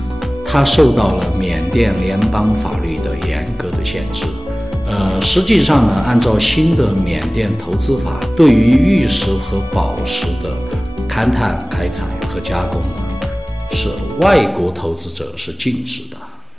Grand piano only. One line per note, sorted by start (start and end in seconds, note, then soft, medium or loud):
0.21 0.48 B4 loud
0.46 0.70 D5 loud
0.71 1.23 D5 loud
1.21 1.69 B4 loud
1.71 2.75 B4 loud
2.71 2.98 A4 medium
2.96 3.23 G4 medium
3.21 3.57 F#4 medium
4.21 4.27 A4 loud
4.46 4.70 C#5 loud
4.71 5.18 C#5 loud
5.21 5.68 A4 loud
5.71 6.75 C#5 loud
6.71 6.94 A4 medium
6.96 7.23 A4 medium
7.21 7.57 E4 medium
8.21 8.48 B4 loud
8.46 8.70 D5 loud
8.71 9.23 D5 loud
9.21 9.70 B4 loud
9.71 10.75 B4 loud
10.71 10.77 A4 medium
10.96 11.02 G4 medium
11.21 11.57 F#4 medium
12.21 12.45 A4 medium
12.46 13.19 C#5 loud
13.21 13.73 C#5 loud
13.71 14.38 A4 medium